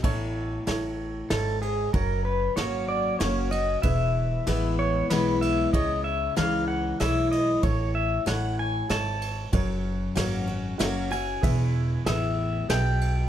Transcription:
<<
  \new Staff \with { instrumentName = "Pedal steel guitar" } { \time 3/4 \key a \lydian \tempo 4 = 95 r2 a'8 gis'8 | ais'8 b'8 cis''8 d''8 cis''8 dis''8 | e''4. cis''8 b'8 e''8 | dis''8 e''8 f''8 fis''8 e''8 dis''8 |
cis''8 e''8 fis''8 gis''8 a''4 | r2 r8 gis''8~ | gis''4 e''4 g''4 | }
  \new Staff \with { instrumentName = "Upright piano" } { \time 3/4 \key a \lydian <e' a' cis''>4 <e' a' cis''>4 <e' a' cis''>4 | <fis' ais' cis''>4 <fis' ais' cis''>4 <fis' ais' cis''>4 | <e' gis' b'>4 <e' gis' b'>4 <e' gis' cis''>4 | <e' gis' cis''>4 <gis' cis''>4 <gis' cis''>4 |
<e' a' cis''>4 <e' a' cis''>4 <e' a' cis''>4 | <fis' ais' cis''>4 <fis' ais' cis''>4 <fis' ais' e''>4 | <gis' b' e''>4 <gis' b' dis'''>4 <gis' b' e''>4 | }
  \new Staff \with { instrumentName = "Steel-string acoustic guitar" } { \clef bass \time 3/4 \key a \lydian << { r2. | r4 <fis ais cis' fis'>4 <fis ais cis' fis'>8 <cis' fis'>8 | r4 <e gis b e'>4 <e gis b e'>4 | r4 <e gis dis'>4 <e gis e'>4 |
r2. | r4 <fis ais cis' fis'>8 <cis' fis'>8 <fis ais cis' fis'>8 <cis' fis'>8 | r2. | } \\ { a,4 a,4 gis,4 | fis,2 r4 | e,2 r4 | cis2 r4 |
a,4 a,4 gis,4 | fis,2 r4 | e,4 a,4 b,4 | } >> }
  \new Staff \with { instrumentName = "Upright bass" } { \clef bass \time 3/4 \key a \lydian a,,4 a,,4 gis,,4 | fis,,4 gis,,4 fis,,4 | e,,4 a,,4 b,,4 | cis,4 cis,4 b,,4 |
a,,4 a,,4 gis,,4 | fis,,4 gis,,4 fis,,4 | e,,4 a,,4 b,,4 | }
  \new DrumStaff \with { instrumentName = "Drums" } \drummode { \time 3/4 <cymc bd>4 <cymr sn>4 <cymr sn>8 cymr8 | <bd cymr>4 <cymr sn>4 <cymr sn>8 cymr8 | <bd cymr>4 <cymr sn>4 <cymr sn>8 cymr8 | <bd cymr>4 <cymr sn>4 <cymr sn>8 cymr8 |
<bd cymr>4 <cymr sn>4 <cymr sn>8 cymr8 | <bd cymr>4 <cymr sn>4 <cymr sn>8 cymr8 | <bd cymr>4 <cymr sn>4 <cymr sn>8 cymr8 | }
>>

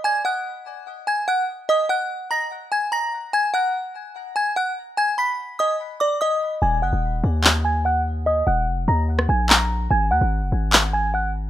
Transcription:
<<
  \new Staff \with { instrumentName = "Synth bell" } { \time 4/4 \key ees \minor \tempo 4 = 146 <aes'' aes'''>8 <ges'' ges'''>2 <aes'' aes'''>8 <ges'' ges'''>8 r8 | <ees'' ees'''>8 <ges'' ges'''>4 <bes'' bes'''>8 r8 <aes'' aes'''>8 <bes'' bes'''>4 | <aes'' aes'''>8 <ges'' ges'''>2 <aes'' aes'''>8 <ges'' ges'''>8 r8 | <aes'' aes'''>8 <ces''' ces''''>4 <ees'' ees'''>8 r8 <d'' d'''>8 <ees'' ees'''>4 |
<aes'' aes'''>8 <ges'' ges'''>2 <aes'' aes'''>8 <ges'' ges'''>8 r8 | <ees'' ees'''>8 <ges'' ges'''>4 <bes'' bes'''>8 r8 <aes'' aes'''>8 <bes'' bes'''>4 | <aes'' aes'''>8 <ges'' ges'''>2 <aes'' aes'''>8 <ges'' ges'''>8 r8 | }
  \new Staff \with { instrumentName = "808-style bass" } { \clef bass \time 4/4 \key ees \minor r1 | r1 | r1 | r1 |
ees,,8 ges,,16 ees,,8. ees,2~ ees,8~ | ees,8 ees,,8 f,,8 ees,4 bes,,4. | aes,,8 ees,16 aes,,8 ges,,16 aes,,2~ aes,,8 | }
  \new DrumStaff \with { instrumentName = "Drums" } \drummode { \time 4/4 r4 r4 r4 r4 | r4 r4 r4 r4 | r4 r4 r4 r4 | r4 r4 r4 r4 |
r4 r4 hc4 r4 | r4 r4 r16 ss8. hc4 | r4 r4 hc4 r4 | }
>>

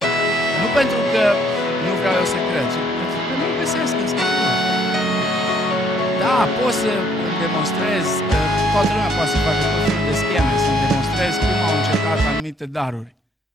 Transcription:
<<
  \new Staff \with { instrumentName = "Fiddle" } { \time 4/4 \key e \major \tempo 4 = 116 e''4. cis''4. b'8 b'8~ | b'4 r2. | fis''4. dis''4. cis''8 cis''8~ | cis''4 r2. |
gis''4. fis''4. e''8 e''8 | gis''4. fis''4. e''8 e''8 | }
  \new Staff \with { instrumentName = "Steel-string acoustic guitar" } { \time 4/4 \key e \major <e, b, fis gis b e'>8 <fis gis b e'>8 <fis gis b e'>4. <fis gis b e'>8 <fis gis b e'>8 <fis gis b e'>8 | <e, b, fis gis b e'>8 <fis gis b e'>8 <fis gis b e'>4. <fis gis b e'>8 <fis gis b e'>8 <fis gis b e'>8 | <fis, cis fis a cis' fis'>8 <fis a cis' fis'>8 <fis a cis' fis'>4. <fis a cis' fis'>8 <fis a cis' fis'>8 <fis a cis' fis'>8 | <fis, cis fis a cis' fis'>8 <fis a cis' fis'>8 <fis a cis' fis'>4. <fis a cis' fis'>8 <fis a cis' fis'>8 <fis a cis' fis'>8 |
<gis, cis gis cis' e' gis'>8 <gis cis' e' gis'>8 <gis cis' e' gis'>4. <gis cis' e' gis'>8 <gis cis' e' gis'>8 <gis cis' e' gis'>8 | <gis, cis gis cis' e' gis'>8 <gis cis' e' gis'>8 <gis cis' e' gis'>4. <gis cis' e' gis'>8 <gis cis' e' gis'>8 <cis' e' a'>8 | }
  \new Staff \with { instrumentName = "Overdriven electric guitar" } { \clef bass \time 4/4 \key e \major <e, b, e gis b gis'>2 <e, b, e gis b gis'>2 | <e, b, e gis b gis'>2 <e, b, e gis b gis'>2 | <fis, cis fis a cis' fis'>2 <fis, cis fis a cis' fis'>2 | <fis, cis fis a cis' fis'>2 <fis, cis fis a cis' fis'>2 |
<gis, cis gis cis' e' gis'>2 <gis, cis gis cis' e' gis'>2 | <gis, cis gis cis' e' gis'>2 <gis, cis gis cis' e' gis'>4. <a, a cis' e' a'>8 | }
  \new Staff \with { instrumentName = "Fingered electric bass" } { \clef bass \time 4/4 \key e \major r1 | r1 | r1 | r1 |
gis,,2 gis,,2 | gis,,2 gis,4. a,,8 | }
  \new DrumStaff \with { instrumentName = "Drums" } \drummode { \time 4/4 r4 r4 r4 r4 | r4 r4 r4 r4 | r4 r4 r4 r4 | r4 r4 r4 r4 |
<hh bd>8 hh8 <hh sn>8 hh8 <hh bd>8 hh8 <hh sn>8 hh8 | <hh bd>8 hh8 <hh sn>8 hh8 <hh bd>8 hh8 <hh sn>8 <hh bd>8 | }
>>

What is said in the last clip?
Nu pentru că nu vreau eu să cred, ci pentru că nu găsesc în Scriptură. Da, poți să îmi demonstrez că toată lumea poate să facă tot felul de scheme, să îmi demonstrez cum au încetat anumite daruri.